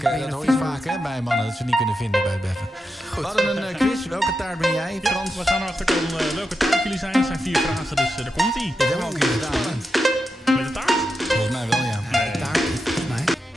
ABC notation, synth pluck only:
X:1
M:4/4
L:1/8
Q:1/4=144
K:Fm
V:1 name="Synth pluck"
[fa]2 C2 a2 f2 | b2 c6 | c2 C2 b2 c2 | a2 f6 |
f2 C2 a2 f2 | b2 c6 | c2 C2 b2 c2 | a2 f6 |]